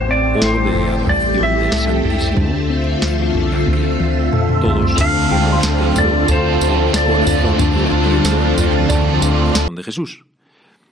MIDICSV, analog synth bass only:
0, 0, Header, 1, 2, 480
1, 0, Start_track
1, 0, Key_signature, -1, "minor"
1, 0, Tempo, 652174
1, 1747, Time_signature, 4, 2, 24, 8
1, 7124, End_track
2, 0, Start_track
2, 0, Title_t, "Analog synth bass"
2, 0, Program_c, 0, 38
2, 0, Note_on_c, 0, 33, 101
2, 247, Note_off_c, 0, 33, 0
2, 306, Note_on_c, 0, 33, 95
2, 518, Note_off_c, 0, 33, 0
2, 546, Note_on_c, 0, 31, 83
2, 758, Note_off_c, 0, 31, 0
2, 787, Note_on_c, 0, 33, 89
2, 998, Note_off_c, 0, 33, 0
2, 1029, Note_on_c, 0, 33, 94
2, 1239, Note_off_c, 0, 33, 0
2, 1267, Note_on_c, 0, 36, 90
2, 1478, Note_off_c, 0, 36, 0
2, 1504, Note_on_c, 0, 36, 78
2, 1717, Note_off_c, 0, 36, 0
2, 1743, Note_on_c, 0, 38, 94
2, 2168, Note_off_c, 0, 38, 0
2, 2222, Note_on_c, 0, 38, 90
2, 2436, Note_off_c, 0, 38, 0
2, 2461, Note_on_c, 0, 36, 90
2, 2675, Note_off_c, 0, 36, 0
2, 2707, Note_on_c, 0, 38, 95
2, 2918, Note_off_c, 0, 38, 0
2, 2945, Note_on_c, 0, 38, 99
2, 3157, Note_off_c, 0, 38, 0
2, 3186, Note_on_c, 0, 41, 91
2, 3398, Note_off_c, 0, 41, 0
2, 3426, Note_on_c, 0, 36, 91
2, 3638, Note_off_c, 0, 36, 0
2, 3663, Note_on_c, 0, 38, 109
2, 3876, Note_off_c, 0, 38, 0
2, 3909, Note_on_c, 0, 38, 101
2, 4120, Note_off_c, 0, 38, 0
2, 4145, Note_on_c, 0, 38, 110
2, 4357, Note_off_c, 0, 38, 0
2, 4384, Note_on_c, 0, 38, 88
2, 4597, Note_off_c, 0, 38, 0
2, 4625, Note_on_c, 0, 38, 113
2, 4837, Note_off_c, 0, 38, 0
2, 4863, Note_on_c, 0, 38, 98
2, 5076, Note_off_c, 0, 38, 0
2, 5103, Note_on_c, 0, 38, 88
2, 5316, Note_off_c, 0, 38, 0
2, 5345, Note_on_c, 0, 38, 102
2, 5557, Note_off_c, 0, 38, 0
2, 5589, Note_on_c, 0, 38, 111
2, 5800, Note_off_c, 0, 38, 0
2, 5827, Note_on_c, 0, 38, 102
2, 6038, Note_off_c, 0, 38, 0
2, 6065, Note_on_c, 0, 38, 100
2, 6277, Note_off_c, 0, 38, 0
2, 6306, Note_on_c, 0, 38, 101
2, 6518, Note_off_c, 0, 38, 0
2, 6550, Note_on_c, 0, 38, 107
2, 6760, Note_off_c, 0, 38, 0
2, 6785, Note_on_c, 0, 38, 104
2, 6997, Note_off_c, 0, 38, 0
2, 7027, Note_on_c, 0, 38, 103
2, 7124, Note_off_c, 0, 38, 0
2, 7124, End_track
0, 0, End_of_file